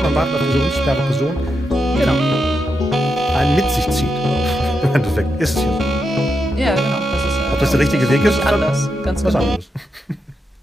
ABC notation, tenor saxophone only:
X:1
M:4/4
L:1/8
Q:"Swing 16ths" 1/4=125
K:C#m
V:1 name="Tenor saxophone"
C6 z B, | C D2 z B, B,3 | B,6 z B, | C E2 z C C3 |
C6 z B, |]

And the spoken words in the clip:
Man wartet auf diese unsichtbare Person, genau. die einen mit sich zieht. Im Endeffekt ist es ja so. Ja, genau. Das ist ja Ob das der richtige nicht, Weg ist, ist anders. Ganz was genau. anderes.